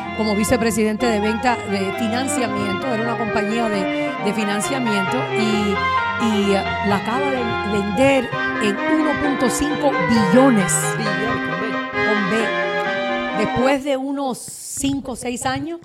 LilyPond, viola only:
\new Staff \with { instrumentName = "Viola" } { \time 2/4 \key f \minor \tempo 4 = 132 aes4. r8 | f'8 bes'8 aes'8 g'16 f'16 | e'8. d'16 c'8 f'8 | ees'8 aes'8 g'8 f'16 ees'16 |
d'8. c'16 bes8 ees'8 | f'8 bes'8 aes'8 g'16 f'16 | aes'8 c''8 bes'8 aes'16 g'16 | f'8 bes'8 aes'8 g'8 |
f'4 r4 | \key c \minor c'4 c'4 | d4 d4 | ees4 ees4 |
c'4 c'4 | c'4 f4 | b4 c'4 | }